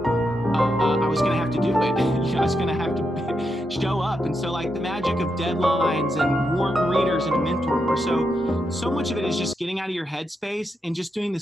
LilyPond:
\new Staff \with { instrumentName = "Grand piano" } { \time 3/4 \key f \minor \tempo 4 = 155 << { <bes' bes''>4. <c'' c'''>8 <bes' bes''>4 | <d'' d'''>4. <a' a''>8 <g' g''>4 | <g' g''>2 <f' f''>4~ | <f' f''>2 r4 |
<c'' c'''>4. <des'' des'''>8 <c'' c'''>4 | <f'' f'''>4. <ees'' ees'''>8 <des'' des'''>4 | <c'' c'''>4 <bes' bes''>8 <c'' c'''>4.~ | <c'' c'''>2~ <c'' c'''>8 r8 | } \\ { bes,,4 <g des' g'>4 <g des' g'>4 | b,,4 <g d' f'>4 <c, bes c' e'>4 | f,4 <aes c' f'>4 <aes c'>4 | c,4 <aes c' f'>4 <aes c' f'>4 |
f,4 <aes c' f'>4 <aes c' f'>4 | c,4 <aes c' f'>4 <aes c' f'>4 | e,4 <bes c' g'>4 <bes c' g'>4 | f,4 <aes c' f'>4 <aes c' f'>4 | } >> }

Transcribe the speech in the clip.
uh, I was going to have to do it. you know, I was going to have to show up. And so, like the magic of deadlines and warm readers and a mentor. So, so much of it is just getting out of your headspace and just doing the